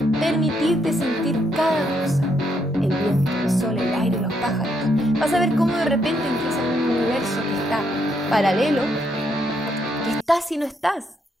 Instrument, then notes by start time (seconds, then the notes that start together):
distorted electric guitar
Already playing: D3 A3
0.14 D3 A3 D4
0.31 D3 A3
0.48 A2 E3 A3
0.66 A2 E3
0.84 A2 E3
1.00 A2 E3 A3
1.18 A2 E3
1.35 A2 E3
1.53 A2 E3 A3
1.70 F#2 C#3 F#3
1.87 F#2 C#3 F#3
2.05 F#2 C#3
2.22 F#2 C#3
2.39 F#2 C#3 F#3
2.57 F#2 C#3
2.74 F#2 C#3
2.90 F#2 C#3 F#3
3.08 F#2 C#3
3.26 B2 F#3 B3
3.43 B2 F#3
3.60 B2 F#3
3.77 B2 F#3 B3
3.95 B2 F#3
4.12 B2 F#3
4.30 B2 F#3 B3
4.47 B2 F#3
4.64 D3 A3 D4
4.82 D3 A3
4.98 D3 A3
5.15 D3 A3 D4
5.34 D3 A3
5.51 D3 A3
5.68 D3 A3 D4
5.85 D3 A3
6.02 E2 B2 E3
6.19 E2 B2 E3
6.37 E2 B2 E3
6.54 E2 B2 E3
6.71 E2 B2 E3
6.89 E2 B2 E3
7.05 E2 B2 E3
7.22 G2 D3 G3
7.41 G2 D3 G3
7.58 G2 D3 G3
7.76 G2 D3 G3
7.93 G2 D3 G3
8.11 G2 D3 G3
8.27 G2 D3 G3
8.45 G2 D3 G3
8.62 G2 D3 G3
8.78 D3 A3 D4
8.95 D3 A3 D4
9.14 D3 A3 D4
9.31 D3 A3 D4
9.49 D3 A3 D4
9.67 D3 A3 D4
9.83 D3 A3 D4
10.00 D3 A3 D4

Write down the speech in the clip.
permitirte sentir cada cosa. El viento, el sol, el aire, los pájaros. Vas a ver cómo de repente entras a un universo que está paralelo, que estás y no estás.